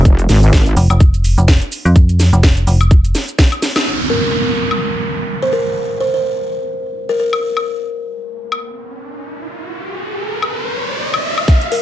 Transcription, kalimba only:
4.10 4.58 A#4 medium
5.42 5.51 C5 medium
5.53 5.71 A#4 medium
6.01 6.09 C5 medium
6.14 6.21 C5 medium
7.09 7.16 A#4 medium
7.20 7.28 A#4 medium
11.72 11.82 A#4 medium

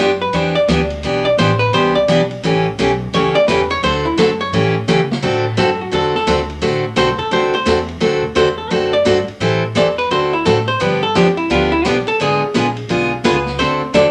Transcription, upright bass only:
0.00 0.32 F#2 loud
0.32 0.67 E2 medium
0.68 1.02 D2 loud
1.03 1.37 B1 medium
1.37 1.72 A1 loud
1.73 2.07 C2 loud
2.08 2.42 B1 loud
2.42 2.77 A1 medium
2.78 3.12 B1 loud
3.13 3.33 C#2 medium
3.35 muted upright bass stroke soft
3.48 3.82 E2 loud
3.83 4.17 D2 medium
4.17 4.51 F#2 loud
4.52 4.86 A2 medium
4.88 5.21 C#3 loud
5.23 5.57 A2 medium
5.58 5.91 F#2 medium
5.92 6.26 E2 medium
6.27 6.61 D2 loud
6.62 6.96 A1 medium
6.96 7.17 B1 loud
7.31 7.65 C2 medium
7.66 8.00 E2 loud
8.01 8.35 D2 medium
8.36 8.70 E2 loud
8.71 9.05 F#2 medium
9.06 9.26 G2 loud
9.28 muted upright bass stroke soft
9.40 9.74 A2 medium
9.75 10.09 E2 medium
10.11 10.44 D2 medium
10.46 10.79 A2 loud
10.80 11.14 G2 medium
11.15 11.49 F2 medium
11.50 11.84 D2 medium
11.85 12.06 B1 loud
12.20 12.40 G#1 medium
12.43 muted upright bass stroke soft
12.54 12.88 A#1 loud
12.89 13.23 B1 medium
13.24 13.57 C#2 loud
13.58 13.92 D2 medium
13.93 14.10 E2 loud

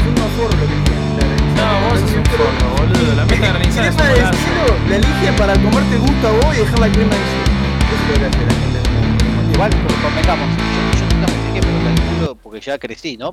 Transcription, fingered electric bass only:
0.00 0.14 G1 medium
0.17 0.82 G1 medium
0.86 1.52 D2 medium
1.56 1.88 G1 medium
1.90 2.23 G1 loud
2.25 2.57 D1 medium
2.60 2.92 D1 medium
2.94 3.60 D1 medium
3.64 4.30 A1 loud
4.33 4.66 D1 medium
4.68 5.00 D1 medium
5.03 5.35 C2 loud
5.38 5.70 C2 loud
5.72 6.38 C2 loud
6.42 7.07 G1 medium
7.11 7.44 C2 loud
7.46 7.78 C#2 medium
7.81 8.13 D1 loud
8.15 8.48 D1 medium
8.50 9.15 D1 medium
9.20 9.85 A1 loud
9.89 10.21 D1 medium
10.23 10.56 A1 medium
10.58 10.90 A1 loud
10.93 11.25 A1 loud
11.28 11.93 A1 medium
11.97 12.26 E2 medium

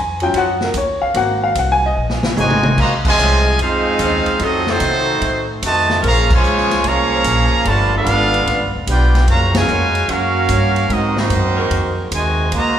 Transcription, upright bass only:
0.00 0.33 F2 loud
0.34 0.73 F#2 medium
0.74 1.00 D#2 loud
1.02 muted upright bass stroke medium
1.14 1.54 G#1 loud
1.55 1.95 C2 loud
1.97 2.36 A#1 medium
2.36 2.76 G#1 loud
2.77 3.17 C#2 medium
3.18 3.58 C2 loud
3.59 3.98 F2 medium
3.99 4.25 D#2 loud
4.27 muted upright bass stroke soft
4.40 4.79 F2 loud
4.80 5.20 C3 loud
5.21 5.61 A2 medium
5.62 6.02 F2 loud
6.03 6.42 A#1 loud
6.43 6.83 C#2 loud
6.84 7.23 C2 medium
7.24 7.50 A#1 loud
7.53 muted upright bass stroke medium
7.65 8.05 G1 loud
8.06 8.45 G#1 loud
8.47 8.60 A1 medium
8.60 8.74 G1 medium
8.75 8.86 F1 medium
8.87 9.27 B1 loud
9.28 9.67 F#2 loud
9.68 10.08 F2 loud
10.08 10.48 F#2 medium
10.49 10.89 G2 loud
10.89 11.29 G#2 loud
11.29 11.69 F#2 loud
11.70 12.10 F2 medium
12.11 12.51 D#2 loud
12.52 12.78 C#2 medium

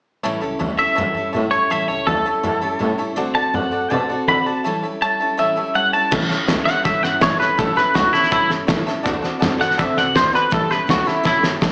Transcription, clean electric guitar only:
0.79 1.50 E5 medium
1.51 1.71 C#5 medium
1.71 1.88 E5 medium
1.88 2.07 C#5 medium
2.07 3.14 A4 medium
3.35 3.55 A5 loud
3.55 3.92 F#5 medium
3.92 4.27 A5 loud
4.28 4.46 B5 loud
4.46 4.82 A5 loud
5.02 5.38 A5 loud
5.39 5.74 E5 medium
5.75 5.93 F#5 medium
5.93 6.11 A5 loud
6.65 6.84 F#5 medium
6.85 7.03 E5 medium
7.03 7.21 F#5 medium
7.22 7.39 C#5 medium
7.40 7.58 B4 medium
7.59 7.76 A4 medium
7.77 7.95 B4 loud
7.95 8.13 F#4 medium
8.13 8.31 E4 medium
8.32 8.50 E4 loud
9.61 9.79 F#5 medium
9.79 9.98 E5 medium
9.98 10.15 F#5 loud
10.16 10.34 C5 medium
10.35 10.52 B4 medium
10.54 10.71 A4 medium
10.71 10.88 B4 medium
10.90 11.07 F#4 loud
11.07 11.25 E4 medium
11.27 11.44 E4 loud

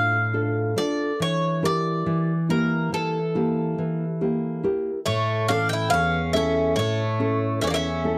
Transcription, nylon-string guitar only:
0.00 0.74 A2 medium
0.00 0.16 D4 soft
0.00 0.16 F4 soft
0.00 0.16 A4 medium
0.33 0.75 D4 soft
0.33 0.76 F4 soft
0.33 0.76 A4 medium
0.76 1.11 D4 medium
0.76 1.11 F4 medium
0.76 1.11 A4 medium
1.20 2.04 E3 medium
1.63 2.32 E4 medium
1.63 2.32 G4 medium
1.63 2.32 A#4 medium
2.06 2.90 E3 medium
2.49 3.18 A#3 soft
2.49 3.18 E4 soft
2.49 3.18 G4 soft
2.92 3.76 E3 medium
3.35 4.04 A#3 medium
3.35 4.04 E4 medium
3.35 4.04 G4 medium
3.78 4.61 E3 medium
4.21 4.90 A#3 medium
4.21 4.62 E4 soft
4.21 4.63 G4 soft
4.63 4.98 E4 medium
4.63 4.98 G4 medium
4.63 4.99 A#4 medium
5.07 5.90 A2 medium
5.49 6.18 E3 soft
5.49 6.17 C#4 medium
5.49 6.18 A4 medium
5.92 6.75 E2 medium
6.34 7.03 C#4 soft
6.34 7.03 E4 soft
6.34 7.03 A4 medium
6.77 7.60 A2 medium
7.20 7.88 C#4 soft
7.20 7.88 E4 medium
7.20 7.88 A4 medium
7.62 8.17 E2 medium
8.04 8.17 C#4 medium
8.04 8.17 E4 soft
8.04 8.17 A4 medium

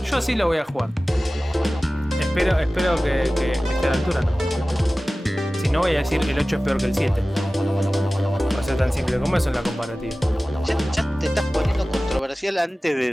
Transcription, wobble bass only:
0.00 0.51 C2 medium
1.08 1.51 D2 loud
1.54 1.80 D2 loud
2.40 2.94 A1 loud
2.97 3.80 A1 loud
3.83 4.09 D2 medium
4.12 4.21 D2 loud
4.22 4.49 F2 loud
4.51 4.94 D2 loud
5.65 6.08 C2 loud
6.11 6.37 C2 loud
6.97 7.51 G2 loud
7.54 8.37 G2 loud
8.39 8.65 C2 loud
8.68 8.78 C2 loud
8.79 9.06 E2 loud
10.22 10.65 D2 loud
10.68 10.94 D2 loud
11.54 12.08 A1 loud
12.11 12.19 A1 loud

